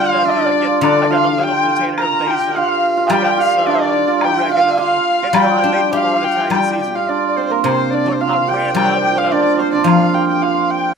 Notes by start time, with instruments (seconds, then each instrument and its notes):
Already playing: guzheng D3 G3, hammered dulcimer D4 G4
0.00 hammered dulcimer F4, dizi F5, erhu F5
0.25 hammered dulcimer D4, dizi D5, low woodblock
0.31 erhu D5
0.66 hammered dulcimer F4
0.81 guzheng D3, hammered dulcimer D4, dizi D5, high woodblock
0.87 erhu D5
1.10 hammered dulcimer F4, dizi F5
1.15 erhu F5
1.38 hammered dulcimer G4, dizi G5, low woodblock
1.44 erhu G5
1.98 hammered dulcimer A#4, dizi A#5, erhu A#5, high woodblock
2.26 hammered dulcimer G4, dizi G5
2.31 erhu G5
2.47 hammered dulcimer G4, dizi G5
2.55 hammered dulcimer F4, dizi F5, erhu F5, low woodblock
2.97 hammered dulcimer F4
3.10 guzheng G3, hammered dulcimer G4, dizi G5, erhu G5, high woodblock
3.38 hammered dulcimer F4, dizi F5, erhu F5
3.61 hammered dulcimer F4
3.66 hammered dulcimer D4, dizi D5, erhu D5, low woodblock
3.75 dizi C5
3.80 dizi D5
4.08 hammered dulcimer F4
4.21 hammered dulcimer G4, dizi G5, erhu G5, high woodblock
4.49 hammered dulcimer F4
4.54 erhu F5
4.77 hammered dulcimer F4, dizi F5, low woodblock
4.81 erhu F5
5.22 hammered dulcimer F4
5.33 guzheng G3, hammered dulcimer G4, dizi G5, high woodblock
5.38 erhu G5
5.44 hammered dulcimer G4
5.51 hammered dulcimer G4
5.58 hammered dulcimer G4
5.64 guzheng D4, hammered dulcimer G4
5.73 hammered dulcimer G4
5.82 hammered dulcimer G4
5.89 hammered dulcimer G4
5.93 guzheng G4, hammered dulcimer G4, dizi F5
5.98 erhu F5
6.03 hammered dulcimer G4
6.23 hammered dulcimer G4, erhu G5
6.50 guzheng G3, hammered dulcimer G4, dizi G5, erhu G5, high woodblock
6.80 hammered dulcimer G4, dizi G5, erhu G5
6.94 hammered dulcimer F4, dizi F5, erhu F5
7.08 hammered dulcimer D4, dizi D5, erhu D5
7.36 hammered dulcimer C4, dizi C5, erhu C5 D5
7.45 dizi A#4, erhu C5
7.50 hammered dulcimer A#3, erhu A#4
7.64 guzheng C3, hammered dulcimer C4, dizi C5, erhu C5, high woodblock
7.90 hammered dulcimer D4, dizi D5, erhu D5
8.08 erhu C5
8.19 hammered dulcimer F4, dizi F5, erhu F5
8.47 hammered dulcimer G4, dizi G5, erhu G5
8.75 guzheng G3, hammered dulcimer G4, dizi G5, erhu G5, high woodblock
9.04 hammered dulcimer G4, erhu G5
9.18 hammered dulcimer F4, dizi F5, erhu F5
9.32 hammered dulcimer D4, dizi D5, erhu D5
9.59 hammered dulcimer C4, erhu C5, dizi C5
9.72 hammered dulcimer D4, erhu D5, dizi D5
9.84 guzheng F3, hammered dulcimer F4, erhu F5, dizi F5, high woodblock
10.14 hammered dulcimer G4, erhu G5
10.28 hammered dulcimer G4, erhu G5, dizi G5
10.42 hammered dulcimer F4, erhu F5, dizi F5, low woodblock
10.71 erhu G5, dizi G5